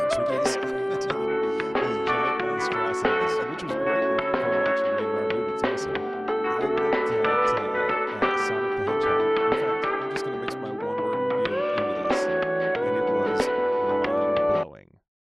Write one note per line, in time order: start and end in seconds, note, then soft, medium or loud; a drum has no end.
0.00 1.11 B2 medium
0.00 1.12 B3 medium
0.00 1.11 D4 medium
0.00 1.10 E4 medium
0.00 1.11 G4 medium
0.00 0.12 D5 medium
0.11 0.37 C2 medium
0.11 0.21 E5 medium
0.11 kick medium
0.11 closed hi-hat medium
0.19 0.31 D5 medium
0.30 0.40 C5 medium
0.30 snare soft
0.30 closed hi-hat soft
0.38 0.46 D5 medium
0.45 1.12 G4 medium
0.45 snare loud
0.63 0.74 C3 loud
0.63 kick medium
0.63 closed hi-hat soft
0.77 0.90 B1 medium
0.77 closed hi-hat medium
0.95 1.10 C2 medium
0.95 closed hi-hat medium
1.09 1.34 D2 loud
1.09 1.32 A3 medium
1.09 1.33 C#4 medium
1.09 1.33 E4 medium
1.09 1.33 F#4 medium
1.09 1.74 A4 medium
1.09 kick loud
1.09 closed hi-hat medium
1.27 1.39 C#3 medium
1.27 1.39 A3 medium
1.27 1.39 F#4 medium
1.41 2.32 A3 medium
1.41 2.32 C#4 medium
1.41 2.32 E4 medium
1.41 2.32 F#4 medium
1.41 closed hi-hat medium
1.60 1.71 D2 medium
1.60 1.72 F#3 medium
1.60 1.72 E4 medium
1.60 1.72 A4 medium
1.60 kick medium
1.60 closed hi-hat soft
1.74 1.99 C#2 medium
1.74 1.89 A3 medium
1.74 1.89 F#4 medium
1.74 2.35 A4 medium
1.74 1.89 C#5 medium
1.74 snare medium
2.07 2.33 A3 loud
2.07 2.33 F#4 loud
2.07 2.33 D5 loud
2.07 kick medium
2.07 closed hi-hat medium
2.25 snare soft
2.25 closed hi-hat medium
2.39 2.64 D2 medium
2.39 3.00 F#4 medium
2.39 kick medium
2.39 closed hi-hat medium
2.57 2.69 B3 medium
2.57 2.69 G4 medium
2.57 2.69 B4 medium
2.57 closed hi-hat soft
2.71 2.86 F#3 medium
2.71 2.86 E4 medium
2.71 2.86 A4 medium
2.71 kick medium
2.71 closed hi-hat medium
2.89 closed hi-hat soft
3.05 3.30 C#3 medium
3.05 3.30 A3 loud
3.05 3.30 F#4 loud
3.05 3.40 A4 loud
3.05 snare loud
3.21 3.33 E2 medium
3.21 closed hi-hat soft
3.37 3.50 B1 medium
3.37 open hi-hat medium
3.54 3.65 C#2 medium
3.54 closed hi-hat medium
3.68 3.93 D2 loud
3.68 3.91 A3 medium
3.68 3.92 C#4 medium
3.68 3.92 E4 medium
3.68 3.92 F#4 medium
3.68 4.30 C#5 medium
3.68 closed hi-hat medium
3.87 3.98 C#3 medium
3.87 3.98 A3 medium
3.87 3.98 F#4 medium
3.87 closed hi-hat soft
4.01 4.91 A3 medium
4.01 4.91 C#4 medium
4.01 4.91 E4 medium
4.01 4.92 F#4 medium
4.01 closed hi-hat medium
4.18 4.33 D2 medium
4.18 4.30 F#3 medium
4.18 4.31 E4 medium
4.18 4.30 A4 medium
4.18 kick medium
4.18 snare soft
4.18 closed hi-hat soft
4.33 4.58 E2 medium
4.33 5.01 C#5 loud
4.33 snare loud
4.51 4.63 F#3 medium
4.51 4.63 E4 medium
4.51 4.63 A4 medium
4.51 snare soft
4.65 4.76 C#3 medium
4.65 4.76 A3 medium
4.65 4.76 F#4 medium
4.65 kick medium
4.65 closed hi-hat medium
4.83 snare soft
4.83 closed hi-hat medium
4.98 5.66 A4 medium
4.98 closed hi-hat medium
5.16 closed hi-hat soft
5.30 5.55 C#2 medium
5.30 kick medium
5.30 closed hi-hat medium
5.48 closed hi-hat soft
5.64 6.28 G4 medium
5.64 snare loud
5.80 5.92 D2 medium
5.80 closed hi-hat soft
5.95 6.09 G1 medium
5.95 6.48 A3 medium
5.95 6.48 B3 medium
5.95 6.48 D4 medium
5.95 6.49 F#5 medium
5.95 kick medium
5.95 open hi-hat medium
6.13 6.27 F#1 medium
6.13 closed hi-hat soft
6.27 6.52 G1 loud
6.27 6.58 A4 medium
6.27 closed hi-hat medium
6.44 6.57 D3 medium
6.44 6.57 B3 medium
6.44 6.57 F#4 medium
6.44 closed hi-hat soft
6.59 7.49 A3 medium
6.59 7.49 B3 medium
6.59 7.50 D4 medium
6.59 7.50 F#4 medium
6.59 7.28 A4 medium
6.59 closed hi-hat medium
6.77 6.89 G1 medium
6.77 6.89 D3 medium
6.77 6.89 B3 medium
6.77 6.89 G4 medium
6.77 kick medium
6.77 closed hi-hat soft
6.92 7.17 F#1 medium
6.92 7.06 F#3 medium
6.92 7.06 D4 medium
6.92 7.06 B4 medium
6.92 snare loud
7.10 snare soft
7.10 closed hi-hat soft
7.24 7.50 B3 loud
7.24 7.50 A4 loud
7.24 7.60 B4 medium
7.24 7.50 D5 loud
7.24 kick medium
7.24 closed hi-hat medium
7.42 snare soft
7.42 closed hi-hat medium
7.57 7.82 G1 medium
7.57 7.96 A4 medium
7.57 kick medium
7.57 closed hi-hat medium
7.74 7.86 F#3 medium
7.74 7.86 D4 medium
7.74 7.86 B4 medium
7.74 closed hi-hat soft
7.89 8.03 F#3 medium
7.89 8.03 D4 medium
7.89 8.03 A4 medium
7.89 kick medium
7.89 closed hi-hat medium
8.07 snare soft
8.07 closed hi-hat medium
8.21 8.48 D3 loud
8.21 8.48 B3 loud
8.21 8.48 G4 loud
8.21 8.89 G4 medium
8.21 snare loud
8.39 8.51 A1 medium
8.39 closed hi-hat soft
8.54 8.68 G1 medium
8.54 open hi-hat soft
8.71 8.83 A1 medium
8.71 closed hi-hat soft
8.86 9.12 C2 loud
8.86 9.10 G3 medium
8.86 9.10 B3 medium
8.86 9.10 D4 medium
8.86 9.10 E4 medium
8.86 9.87 A4 medium
8.86 closed hi-hat medium
9.04 9.16 E3 medium
9.04 9.16 D4 medium
9.04 9.16 G4 medium
9.18 10.08 G3 medium
9.18 10.09 B3 medium
9.18 10.09 D4 medium
9.18 10.09 E4 medium
9.18 closed hi-hat medium
9.36 9.48 C2 medium
9.36 9.48 A3 medium
9.36 9.48 F#4 medium
9.36 9.48 A4 medium
9.36 kick medium
9.36 snare soft
9.36 closed hi-hat medium
9.51 9.76 D2 medium
9.51 snare loud
9.69 9.81 A3 medium
9.69 9.81 F#4 medium
9.69 9.81 A4 medium
9.69 closed hi-hat soft
9.83 9.97 E3 medium
9.83 9.97 D4 medium
9.83 9.97 G4 medium
9.83 10.80 G4 medium
9.83 kick medium
9.83 closed hi-hat medium
10.01 closed hi-hat medium
10.16 kick medium
10.16 closed hi-hat medium
10.33 10.45 C2 medium
10.33 closed hi-hat soft
10.48 10.73 C3 medium
10.48 kick medium
10.48 closed hi-hat medium
10.65 closed hi-hat medium
10.78 10.82 A4 medium
10.78 11.49 B4 medium
10.78 high tom medium
10.98 11.09 C2 medium
10.98 mid tom medium
11.13 11.38 C3 medium
11.13 mid tom medium
11.30 floor tom medium
11.45 11.59 E2 loud
11.45 14.64 E3 medium
11.45 11.91 G3 medium
11.45 11.91 A3 medium
11.45 14.64 D4 medium
11.45 11.91 D4 medium
11.45 14.64 E4 medium
11.45 11.91 F#4 medium
11.45 14.64 A4 medium
11.45 12.04 D5 medium
11.45 14.01 F#5 medium
11.45 kick loud
11.45 crash loud
11.78 kick medium
11.78 closed hi-hat medium
11.95 12.07 F#2 medium
11.95 closed hi-hat soft
12.04 12.13 D5 medium
12.10 13.00 G3 medium
12.10 13.00 A3 medium
12.10 13.00 D4 medium
12.10 13.00 F#4 medium
12.10 12.75 C#5 medium
12.10 snare loud
12.10 closed hi-hat medium
12.10 tambourine medium
12.28 12.39 E2 medium
12.28 snare soft
12.28 closed hi-hat soft
12.42 12.67 E3 medium
12.42 kick medium
12.42 closed hi-hat medium
12.60 snare soft
12.60 closed hi-hat soft
12.75 12.99 B2 medium
12.75 13.28 B4 medium
12.75 kick medium
12.75 closed hi-hat medium
13.07 13.32 G2 medium
13.07 closed hi-hat medium
13.24 13.43 A4 medium
13.24 snare soft
13.24 closed hi-hat soft
13.39 14.05 B4 medium
13.39 snare loud
13.39 closed hi-hat loud
13.39 tambourine medium
13.57 13.69 E2 medium
13.72 13.90 C#2 medium
13.72 open hi-hat medium
13.89 14.01 D2 medium
13.89 closed hi-hat medium
14.03 14.29 E2 loud
14.03 14.49 G3 medium
14.03 14.50 A3 medium
14.03 14.50 D4 medium
14.03 14.50 F#4 medium
14.03 14.64 D5 medium
14.03 14.64 F#5 medium
14.03 kick loud
14.03 closed hi-hat loud
14.22 closed hi-hat soft
14.37 kick medium
14.37 closed hi-hat medium
14.53 14.64 E3 medium
14.53 snare soft
14.53 closed hi-hat soft